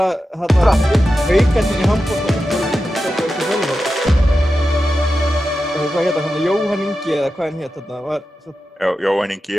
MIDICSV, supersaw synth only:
0, 0, Header, 1, 2, 480
1, 0, Start_track
1, 0, Key_signature, 2, "major"
1, 0, Tempo, 447761
1, 535, Time_signature, 4, 2, 24, 8
1, 10226, End_track
2, 0, Start_track
2, 0, Title_t, "Supersaw synth"
2, 0, Program_c, 0, 81
2, 535, Note_on_c, 0, 78, 73
2, 535, Note_on_c, 0, 81, 100
2, 641, Note_off_c, 0, 78, 0
2, 641, Note_off_c, 0, 81, 0
2, 654, Note_on_c, 0, 74, 65
2, 761, Note_off_c, 0, 74, 0
2, 775, Note_on_c, 0, 74, 66
2, 881, Note_off_c, 0, 74, 0
2, 895, Note_on_c, 0, 76, 76
2, 895, Note_on_c, 0, 79, 86
2, 1001, Note_off_c, 0, 76, 0
2, 1001, Note_off_c, 0, 79, 0
2, 1014, Note_on_c, 0, 74, 64
2, 1121, Note_off_c, 0, 74, 0
2, 1135, Note_on_c, 0, 78, 77
2, 1135, Note_on_c, 0, 81, 98
2, 1241, Note_off_c, 0, 78, 0
2, 1241, Note_off_c, 0, 81, 0
2, 1255, Note_on_c, 0, 74, 65
2, 1361, Note_off_c, 0, 74, 0
2, 1374, Note_on_c, 0, 74, 66
2, 1481, Note_off_c, 0, 74, 0
2, 1494, Note_on_c, 0, 74, 76
2, 1494, Note_on_c, 0, 78, 91
2, 1601, Note_off_c, 0, 74, 0
2, 1601, Note_off_c, 0, 78, 0
2, 1616, Note_on_c, 0, 74, 66
2, 1721, Note_off_c, 0, 74, 0
2, 1735, Note_on_c, 0, 74, 67
2, 1841, Note_off_c, 0, 74, 0
2, 1855, Note_on_c, 0, 74, 63
2, 1961, Note_off_c, 0, 74, 0
2, 1975, Note_on_c, 0, 67, 74
2, 1975, Note_on_c, 0, 76, 94
2, 2081, Note_off_c, 0, 67, 0
2, 2081, Note_off_c, 0, 76, 0
2, 2095, Note_on_c, 0, 74, 64
2, 2201, Note_off_c, 0, 74, 0
2, 2214, Note_on_c, 0, 74, 66
2, 2320, Note_off_c, 0, 74, 0
2, 2334, Note_on_c, 0, 74, 64
2, 2440, Note_off_c, 0, 74, 0
2, 2453, Note_on_c, 0, 76, 92
2, 2454, Note_on_c, 0, 73, 78
2, 2560, Note_off_c, 0, 73, 0
2, 2560, Note_off_c, 0, 76, 0
2, 2575, Note_on_c, 0, 74, 67
2, 2681, Note_off_c, 0, 74, 0
2, 2694, Note_on_c, 0, 74, 66
2, 2800, Note_off_c, 0, 74, 0
2, 2814, Note_on_c, 0, 78, 76
2, 2815, Note_on_c, 0, 81, 98
2, 2921, Note_off_c, 0, 78, 0
2, 2921, Note_off_c, 0, 81, 0
2, 2934, Note_on_c, 0, 74, 64
2, 3041, Note_off_c, 0, 74, 0
2, 3055, Note_on_c, 0, 74, 65
2, 3161, Note_off_c, 0, 74, 0
2, 3174, Note_on_c, 0, 76, 80
2, 3174, Note_on_c, 0, 79, 96
2, 3281, Note_off_c, 0, 76, 0
2, 3281, Note_off_c, 0, 79, 0
2, 3295, Note_on_c, 0, 71, 67
2, 3401, Note_off_c, 0, 71, 0
2, 3415, Note_on_c, 0, 71, 65
2, 3521, Note_off_c, 0, 71, 0
2, 3536, Note_on_c, 0, 74, 78
2, 3536, Note_on_c, 0, 78, 96
2, 3641, Note_off_c, 0, 74, 0
2, 3641, Note_off_c, 0, 78, 0
2, 3656, Note_on_c, 0, 71, 64
2, 3761, Note_off_c, 0, 71, 0
2, 3776, Note_on_c, 0, 71, 63
2, 3881, Note_off_c, 0, 71, 0
2, 3895, Note_on_c, 0, 74, 78
2, 3895, Note_on_c, 0, 78, 93
2, 4001, Note_off_c, 0, 74, 0
2, 4001, Note_off_c, 0, 78, 0
2, 4015, Note_on_c, 0, 71, 67
2, 4121, Note_off_c, 0, 71, 0
2, 4134, Note_on_c, 0, 67, 80
2, 4134, Note_on_c, 0, 76, 90
2, 4241, Note_off_c, 0, 67, 0
2, 4241, Note_off_c, 0, 76, 0
2, 4255, Note_on_c, 0, 71, 64
2, 4361, Note_off_c, 0, 71, 0
2, 10226, End_track
0, 0, End_of_file